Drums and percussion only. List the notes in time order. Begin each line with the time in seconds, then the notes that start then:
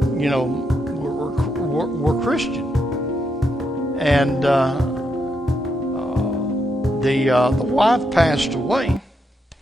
0.02 cajon bass
0.35 cajon slap
0.70 cajon bass
0.87 cajon slap
1.04 cajon slap
1.38 cajon bass
1.56 cajon slap
2.06 cajon bass
2.24 cajon slap
2.41 cajon slap
2.75 cajon bass
2.92 cajon slap
3.09 cajon slap
3.42 cajon bass
3.60 cajon slap
4.11 cajon bass
4.28 cajon slap
4.46 cajon slap
4.80 cajon bass
4.97 cajon slap
5.14 cajon slap
5.48 cajon bass
5.65 cajon slap
6.16 cajon bass
6.33 cajon slap
6.84 cajon bass
7.02 cajon slap
7.52 cajon bass
7.69 cajon slap
7.86 cajon slap
8.20 cajon bass
8.37 cajon slap
8.54 cajon slap
8.89 cajon bass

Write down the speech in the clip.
you know, were, were, were Christian, and uh, uh, the the wife passed away,